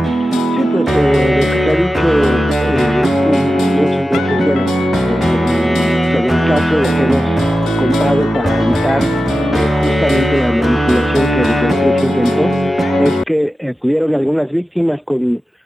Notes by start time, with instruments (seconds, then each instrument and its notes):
Already playing: grand piano B3 E4 G#4 B4, tonewheel organ B4 G#5 E6
0.04 clean electric guitar E2 B2 E3 G#3 B3 E4
0.31 clean electric guitar E2 B2 E3 G#3 B3 E4, grand piano B3 E4 G#4 B4, tambourine
0.59 twelve-string acoustic guitar E3 G#3 B3 E4
0.86 grand piano D2 D4 F#4 A4 D5, clean electric guitar D3 A3 D4 F#4, tenor saxophone F#3, tonewheel organ A4 F#5 D6, tambourine
1.13 clean electric guitar D3 A3 D4 F#4, tambourine
1.27 clean electric guitar A3 D4 F#4
1.40 clean electric guitar D3 A3 D4 F#4, grand piano D4 F#4 A4 B4, tambourine
1.53 clean electric guitar A3 D4 F#4
1.68 twelve-string acoustic guitar A3 D4 F#4, muted clean electric guitar stroke, tambourine
1.95 grand piano D2 D4 F#4 A4 B4, twelve-string acoustic guitar D3 A3 D4 F#4, tenor saxophone E3
2.08 clean electric guitar A3 D4 F#4
2.22 grand piano D2, clean electric guitar D3 A3 D4 F#4, tambourine
2.49 clean electric guitar D3 A3 D4 F#4, tenor saxophone D3, grand piano D4 F#4 A4 D5, tambourine
2.63 clean electric guitar A3 D4 F#4
2.76 grand piano D2, clean electric guitar D3 A3 D4 F#4, tambourine
2.89 clean electric guitar A3 D4 F#4
3.03 grand piano F#2 C#4 F#4 A4 C#5, clean electric guitar F#2 C#3 F#3 A3 C#4 F#4, tenor saxophone C#3, tonewheel organ C#6, tambourine
3.30 tenor saxophone C#3, clean electric guitar F#3 A3 C#4 F#4, tambourine
3.45 clean electric guitar F#3 A3 C#4 F#4
3.57 clean electric guitar F#2 C#3 F#3 A3 C#4 F#4, grand piano C#4 F#4 A4 C#5, tambourine
3.71 clean electric guitar F#3 A3 C#4 F#4
3.85 twelve-string acoustic guitar F#3 A3 C#4 F#4, muted clean electric guitar stroke, tambourine
4.11 grand piano F#2 C#4 F#4 A4 B4, twelve-string acoustic guitar F#2 C#3 F#3 A3 C#4, pedal steel guitar F#5
4.16 twelve-string acoustic guitar F#4
4.24 clean electric guitar F#3 A3 C#4 F#4
4.28 pedal steel guitar A5
4.38 grand piano F#2, clean electric guitar F#3 A3 C#4 F#4, pedal steel guitar F#5
4.43 twelve-string acoustic guitar F#3
4.56 pedal steel guitar E5
4.65 clean electric guitar F#2 C#3 F#3 A3 C#4 F#4, grand piano C#4 F#4 A4 B4, pedal steel guitar C#5, tambourine
4.79 clean electric guitar F#3 A3 C#4 F#4
4.93 grand piano B1, clean electric guitar F#3 A3 C#4 F#4, pedal steel guitar B4, tambourine
5.07 clean electric guitar F#3 A3 C#4 F#4
5.20 clean electric guitar E2 B2 E3 G#3 B3 E4, grand piano E2 B3 E4 G#4 B4, tenor saxophone F#3, tonewheel organ G#4 E5 B5, tambourine
5.47 clean electric guitar E3 G#3 B3 E4, tambourine
5.62 clean electric guitar E3 G#3 B3 E4
5.73 clean electric guitar E2 B2 E3 G#3, grand piano B3 E4 G#4 B4, tambourine
5.78 clean electric guitar B3 E4
5.90 clean electric guitar E3 G#3 B3 E4
6.03 twelve-string acoustic guitar E3 G#3 B3 E4, muted clean electric guitar stroke, tambourine
6.28 twelve-string acoustic guitar E2 B2 E3 G#3 B3 E4, grand piano E2 B3 E4 G#4 B4, tenor saxophone E3
6.43 clean electric guitar E3 G#3 B3 E4
6.55 grand piano E2, clean electric guitar E3 G#3, twelve-string acoustic guitar E4, tambourine
6.60 clean electric guitar B3 E4
6.81 clean electric guitar E2 B2 E3, tenor saxophone D3, grand piano B3 E4 G#4 C#5, tambourine
6.86 clean electric guitar G#3 B3 E4
6.97 clean electric guitar E3 G#3 B3 E4
7.10 grand piano E2, tenor saxophone C#3, clean electric guitar E3 G#3 B3 E4, tambourine
7.25 clean electric guitar E3 G#3 B3 E4
7.36 grand piano A1 C#4 E4 A4 C#5, clean electric guitar A2 E3, tonewheel organ A4 E5 C#6, tambourine
7.40 clean electric guitar A3 C#4 E4
7.63 clean electric guitar E3 A3, twelve-string acoustic guitar E4, tambourine
7.67 clean electric guitar C#4 E4, pedal steel guitar F#4
7.78 clean electric guitar A3 C#4 E4
7.91 clean electric guitar A2 E3 A3 C#4 E4, grand piano C#4 E4 A4 C#5, pedal steel guitar E4, tambourine
8.06 clean electric guitar A3 C#4 E4, pedal steel guitar C#4
8.19 twelve-string acoustic guitar A3 C#4 E4, pedal steel guitar F#4, muted clean electric guitar stroke
8.35 pedal steel guitar A4
8.44 grand piano A1 C#4 E4 A4 C#5, twelve-string acoustic guitar A2 E3 A3 C#4 E4
8.50 pedal steel guitar F#4
8.60 clean electric guitar A3 C#4 E4, pedal steel guitar E4
8.73 grand piano A1, clean electric guitar E3 A3 C#4, pedal steel guitar A4, tambourine
8.77 clean electric guitar E4
8.89 pedal steel guitar B4
8.99 grand piano B1 C#4 E4 A4 C#5, clean electric guitar A2 E3 A3 C#4 E4, pedal steel guitar A4, tambourine
9.14 clean electric guitar A3 C#4 E4
9.26 grand piano C#2, clean electric guitar E3 A3 C#4, pedal steel guitar D4, twelve-string acoustic guitar E4, tambourine
9.31 clean electric guitar E4
9.42 clean electric guitar A3 C#4 E4
9.52 grand piano D2 D4 F#4 A4 D5, clean electric guitar D3 A3, tenor saxophone F#3, tonewheel organ F#5 D6, tambourine
9.58 clean electric guitar D4 F#4
9.80 clean electric guitar D3 A3, twelve-string acoustic guitar F#4, tambourine
9.85 clean electric guitar D4 F#4
9.96 clean electric guitar A3 D4 F#4
10.07 clean electric guitar D3 A3 D4, grand piano D4 F#4 A4 D5, tambourine
10.11 clean electric guitar F#4
10.23 clean electric guitar A3 D4 F#4
10.34 twelve-string acoustic guitar A3 D4 F#4, muted clean electric guitar stroke, tambourine
10.62 grand piano D2 D4 F#4 A4 B4, twelve-string acoustic guitar D3 A3 D4 F#4, tenor saxophone E3
10.76 clean electric guitar A3 D4 F#4
10.88 grand piano D2, clean electric guitar D3 A3 D4, twelve-string acoustic guitar F#4, tambourine
10.92 clean electric guitar F#4
11.15 clean electric guitar D3 A3 D4 F#4, tenor saxophone D3, grand piano D4 F#4 A4 D5, tambourine
11.29 clean electric guitar A3 D4 F#4
11.43 grand piano D2, clean electric guitar D3 A3 D4 F#4, tambourine
11.56 clean electric guitar A3 D4 F#4
11.70 clean electric guitar F#2 C#3 F#3 A3 C#4 F#4, grand piano F#2 C#4 F#4 A4 C#5, tenor saxophone C#3, tonewheel organ C#6, tambourine
11.97 tenor saxophone C#3, clean electric guitar F#3 A3 C#4 F#4, tambourine
12.10 clean electric guitar F#3 A3 C#4 F#4
12.23 clean electric guitar F#2 C#3 F#3 A3 C#4 F#4, grand piano C#4 F#4 A4 C#5, tambourine
12.38 clean electric guitar F#3 A3 C#4 F#4
12.50 twelve-string acoustic guitar F#3 A3 C#4 F#4, muted clean electric guitar stroke, tambourine
12.78 grand piano F#2 C#4 F#4 A4 C#5, twelve-string acoustic guitar F#2 C#3 F#3 A3 C#4 F#4
12.83 pedal steel guitar B4
12.92 clean electric guitar F#3 A3 C#4 F#4
13.06 grand piano F#2, clean electric guitar F#3 A3 C#4 F#4, tambourine
13.10 twelve-string acoustic guitar F#3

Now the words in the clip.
Sí, pues eh, lo que se ha dicho eh, muchas veces, bueno, eh, sobre el caso, lo que hemos contado para evitar eh, justamente la manipulación que desde el PRI intentó, es que acudieron algunas víctimas con,